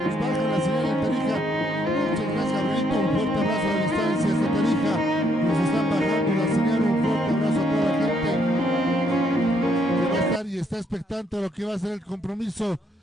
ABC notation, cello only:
X:1
M:4/4
L:1/8
Q:1/4=116
K:Ebmix
V:1 name="Cello"
A, C2 D C E2 F | A, C2 D C E2 F | B, D2 E B, D2 E | G, B,2 C B, D2 E |
B, C2 D B, D2 E |]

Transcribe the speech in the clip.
Nos bajan la señal en Tarija. Muchas gracias, Gabrielito. Un fuerte abrazo a la distancia hasta Tarija. Nos están bajando la señal. Un fuerte abrazo a toda la gente que va a estar y está expectante a lo que va a ser el compromiso